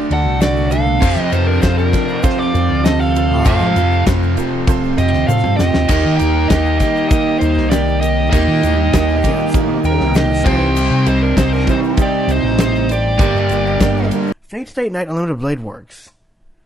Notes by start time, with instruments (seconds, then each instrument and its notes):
Already playing: overdriven electric guitar D3 A3 D4, string machine A3 D4 F#4
0.10 fingered electric bass D2, grand piano D4 F#4 A4 D5, lead electric guitar A4 F#5, ride
0.25 fingered electric bass C2
0.41 grand piano D4 F#4 A4 D5, lead electric guitar F#4 D5, snare, ride, shaker
0.56 shaker
0.71 grand piano D4 F#4 A4 D5, lead electric guitar A4 F5, ride, shaker
1.00 overdriven electric guitar F2 C3 F3, fingered electric bass F2, string machine F3 C4 F4 C5, grand piano C4 F4 A4 C5, kick, crash, shaker
1.16 fingered electric bass F3, lead electric guitar G4 D#5
1.32 fingered electric bass F2, grand piano C4 F4 A4 C5, lead electric guitar D#4 C5, ride, shaker
1.47 lead electric guitar D4 A#4
1.62 fingered electric bass F2, grand piano C4 F4 A4 C5, lead electric guitar F4 C5, kick, snare, ride, shaker
1.78 lead electric guitar D4 A#4, shaker
1.93 grand piano C4 F4 A4 C5, kick, snare, ride, shaker
2.08 shaker
2.23 grand piano C4 F4 A4 C5, lead electric guitar F4 C5, kick, ride, shaker
2.38 lead electric guitar F4 D5
2.53 fingered electric bass F2, grand piano C4 F4 A4 C5, ride, shaker
2.69 fingered electric bass D2
2.84 grand piano C4 F4 A4 C5, lead electric guitar A4 D#5, snare, ride, shaker
2.99 lead electric guitar A4 F5, shaker
3.15 grand piano C4 F4 A4 C5, ride, shaker
3.45 overdriven electric guitar F2 C3 F3, fingered electric bass F2, string machine A3 C4 F4 C5, grand piano C4 F4 A4 C5, lead electric guitar A4 F5, kick, ride, shaker
3.60 fingered electric bass F3, shaker
3.76 fingered electric bass F2, grand piano C4 F4 A4 C5, ride, shaker
3.92 shaker
4.06 fingered electric bass F2, grand piano C4 F4 A4 C5, kick, snare, ride, shaker
4.23 shaker
4.37 grand piano C4 F4 A4 C5, ride, shaker
4.67 grand piano C4 F4 A4 C5, kick, ride, shaker
4.83 shaker
4.97 fingered electric bass F2, grand piano C4 F4 C5, lead electric guitar G4 D#5, ride, shaker
5.13 fingered electric bass D2, snare, shaker
5.27 fingered electric bass A2, grand piano C4 F4 A4 C5, lead electric guitar A4 F5, high tom, shaker
5.44 fingered electric bass G2, mid tom, shaker
5.57 fingered electric bass F2, grand piano C4 F4 A4 C5, lead electric guitar G4 D#5, snare, shaker
5.74 fingered electric bass D#2, snare, shaker
5.88 fingered electric bass D#2, overdriven electric guitar D#3 A#3 D#4, string machine G3 A#3 D#4 A#4, grand piano A#3 D#4 G4 A#4, kick, ride, crash, shaker
6.05 fingered electric bass D#3
6.17 fingered electric bass D#2, grand piano A#3 D#4 G4 A#4, lead electric guitar A#4 G5, ride, shaker
6.48 fingered electric bass D#2, grand piano A#3 D#4 G4 A#4, lead electric guitar G4 D#5, kick, snare, ride, shaker
6.66 shaker
6.79 grand piano A#3 D#4 G4 A#4, lead electric guitar G4 D#5, kick, snare, ride, shaker
6.96 shaker
7.09 grand piano A#3 D#4 G4 A#4, lead electric guitar G4 D#5, kick, ride, shaker
7.39 fingered electric bass D#2, grand piano A#3 D#4 G4 A#4, lead electric guitar D#4 C5, ride, shaker
7.56 fingered electric bass C2, snare
7.70 grand piano A#3 D#4 G4 A#4, lead electric guitar G4 D5, snare, ride, shaker
7.88 shaker
8.01 grand piano A#3 D#4 G4 A#4, lead electric guitar G4 D#5, ride, shaker
8.30 fingered electric bass D#2, overdriven electric guitar D#3 A#3 D#4, string machine G3 A#3 D#4, grand piano A#3 D#4 G4 A#4, lead electric guitar G4 D#5, kick, ride, shaker
8.48 fingered electric bass D#3
8.63 fingered electric bass D#2, grand piano A#3 D#4 G4 A#4, ride, shaker
8.93 fingered electric bass D#2, grand piano A#3 D#4 G4 A#4, kick, snare, ride, shaker
9.09 shaker
9.24 grand piano A#3 D#4 G4 A#4, kick, ride, shaker
9.40 shaker
9.54 grand piano A#3 D#4 G4 A#4, kick, ride, shaker
9.84 fingered electric bass D#2, grand piano A#3 D#4 G4 A#4, lead electric guitar A#4 G5, ride, shaker
10.00 fingered electric bass C2, snare
10.15 grand piano A#3 D#4 G4 A#4, lead electric guitar G4 D#5, snare, ride, shaker
10.31 shaker
10.44 fingered electric bass C2, overdriven electric guitar C3 G3 C4, string machine G3 C4 D#4 C5, grand piano C4 D#4 G4 C5, lead electric guitar C5 G5, kick, ride, shaker
10.76 crash, shaker
10.90 fingered electric bass C3
11.06 fingered electric bass C2, grand piano C4 D#4 G4 C5, lead electric guitar D#4 C5, ride, shaker
11.22 lead electric guitar D4 A#4
11.36 fingered electric bass C2, grand piano C4 D#4 G4 C5, lead electric guitar D#4 C5, kick, snare, ride, shaker
11.53 lead electric guitar D4 A#4, shaker
11.67 grand piano C4 D#4 G4 C5, lead electric guitar D#4 C5, kick, ride, shaker
11.84 shaker
11.97 grand piano C4 D#4 G4 D#5, kick, ride, shaker
12.01 lead electric guitar G4 D5
12.27 fingered electric bass C2, grand piano C4 D#4 G4 C5, lead electric guitar C5, ride, shaker
12.32 lead electric guitar D#4
12.43 fingered electric bass A1
12.58 grand piano C4 D#4 G4 C5, lead electric guitar D#4 C5, snare, ride, shaker
12.76 shaker
12.89 grand piano C4 D#4 G4 C5, lead electric guitar G4 D5, ride, shaker
13.18 fingered electric bass G1, overdriven electric guitar G2 D3 G3, string machine G3 A#3 D4 A#4, grand piano A#3 D4 G4 A#4, kick, ride, shaker
13.34 fingered electric bass G2, shaker
13.49 fingered electric bass G1, grand piano A#3 D4 G4 A#4, ride, shaker
13.66 shaker
13.80 fingered electric bass G1, grand piano A#3 D4 G4 A#4, kick, snare, ride, shaker
13.97 shaker
14.11 grand piano A#3 D4 G4 A#4, ride, shaker
14.27 shaker